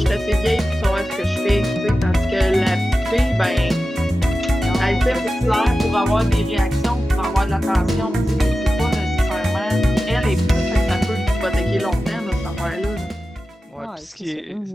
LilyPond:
<<
  \new Staff \with { instrumentName = "Lead electric guitar" } { \time 4/4 \key e \major \tempo 4 = 115 dis''8. fis''16 dis''16 dis''16 cis''8 dis''4. r8 | e''8. fis''8. e''4 dis''8 cis''8. r16 | e''8. fis''8. e''8 gis''8 gis''4 r8 | r1 |
dis''8. fis''8. e''16 dis''4.~ dis''16 r8 | e''8. fis''8. e''4 dis''8 cis''8. r16 | e''8. eis''8. e''4. r4 | }
  \new Staff \with { instrumentName = "Tine electric piano" } { \time 4/4 \key e \major <b dis' fis' a' cis''>4~ <b dis' fis' a' cis''>16 r4 r16 <b dis' fis' a' cis''>4 r8 | <b cis' e' gis' cis''>4~ <b cis' e' gis' cis''>16 r4 r16 <b cis' e' gis' cis''>4 r8 | <b cis' e' gis' cis''>4~ <b cis' e' gis' cis''>16 r4 r16 <b cis' e' gis' cis''>8 <b d' e' gis' d''>4 | <a cis' e' gis' cis''>4~ <a cis' e' gis' cis''>16 r4 r16 <a cis' e' gis' cis''>8 <gis dis' e' fis' ais'>4 |
<a cis' dis' fis' ais' b'>4~ <a cis' dis' fis' ais' b'>16 r4 r16 <a cis' d' dis' fis' b'>4 r8 | <gis b e' fis' b'>4~ <gis b e' fis' b'>16 r8. <gis dis' e' fis' b'>4 r8 <a cis' e' eis' b'>8~ | <a cis' e' eis' b'>4 r4 <a cis' e' eis' ais' b'>4 a''8 <a cis' e' eis' b' eis''>8 | }
  \new Staff \with { instrumentName = "Clean electric guitar" } { \time 4/4 \key e \major b16 r16 cis'16 r8. fis'16 dis'16 cis'16 r8 b16 r8 b16 r16 | b16 r16 cis'16 r8. fis'16 e'16 cis'16 r8 b16 r8 b16 r16 | b16 r16 cis'16 r8. fis'16 e'16 cis'16 r8 b16 r8 b16 r16 | b16 r16 cis'16 r8. fis'16 e'16 cis'16 r8 b16 r8 ais16 r16 |
b16 r16 cis'16 r8. fis'16 dis'16 cis'16 r8 cis'16 r8 b16 r16 | b16 r16 cis'16 r8. e'16 dis'16 cis'16 r8 b16 r8 b16 r16 | b16 r16 cis'16 r8. eis'16 e'16 cis'16 r8 b16 r8 b16 r16 | }
  \new Staff \with { instrumentName = "String machine" } { \time 4/4 \key e \major << { r1 | r1 | r1 | r1 |
r1 | <gis fis'>2.~ <gis fis'>8 <eis a cis'>8~ | <eis a cis'>1 | } \\ { r1 | r1 | r1 | r1 |
r1 | <fis b>1~ | <fis b>1 | } >> }
  \new Staff \with { instrumentName = "Fingered electric bass" } { \clef bass \time 4/4 \key e \major b,,16 r8 dis,16 dis,8 r8. fis,16 r16 a,16 b,16 r16 b,,16 f,16 | e,16 r8 gis,16 gis,8 r8. a,16 r16 b,16 e16 r16 e,16 f,16 | e,,16 r8 gis,,16 gis,,8 r8. b,,16 r16 e,16 e,,16 r16 gis,,16 ais,,16 | a,,16 r8 cis,16 cis,8 r8. dis,16 r16 e,16 fis,,16 r16 ais,,16 c,16 |
b,,16 r8 dis,16 dis,8 r8 fis,16 r16 a,16 b,16 r16 b,,16 cis,16 f,16 | e,16 r8 fis,16 fis,8 r8. a,16 r16 b,16 e16 r16 cis,16 d,16 | cis,16 r8 e,16 e,8 r8. eis,16 r16 a,16 cis16 r16 cis,16 d,16 | }
  \new DrumStaff \with { instrumentName = "Drums" } \drummode { \time 4/4 <hh bd>16 hh16 <hh bd>16 <hh sn>16 sn16 hh16 <hh bd>16 hh16 hh16 hh16 hh16 <hh bd>16 sn16 tommh16 toml16 tomfh16 | <hh bd>8 <hh bd>16 hh16 sn16 hh16 <hh bd>16 <hh sn>16 <hh bd>8 hh16 <hh bd>16 sn8 hh16 hh16 | <hh bd>16 hh16 <hh bd>16 <hh sn>16 sn8 <hh bd>16 <hh sn>16 hh16 hh16 hh16 <hh bd>16 sn16 hh16 hh16 <hh sn>16 | <hh bd>16 hh16 <hh bd>16 <hh sn>16 sn8 <hh bd>16 <hh sn>16 <hh bd>16 hh16 hh16 <hh bd>16 sn8 hh16 <hh sn>16 |
<hh bd>8 <hh bd>16 <hh sn>16 sn8 <hh bd>16 hh16 hh8 hh16 <hh bd>16 sn16 hh16 hho16 <hh sn>16 | <cymc bd>16 hh16 <hh bd>16 <hh sn>16 sn16 hh16 <hh bd>16 hh16 <hh bd>8 hh16 <hh bd>16 sn16 hh16 <cymc bd>16 hh16 | hh16 hh16 <hh bd>16 <hh sn>16 sn16 hh16 <hh bd>16 <hh sn>16 hh16 hh16 hh16 <hh bd>16 sn16 sn16 sn16 sn16 | }
>>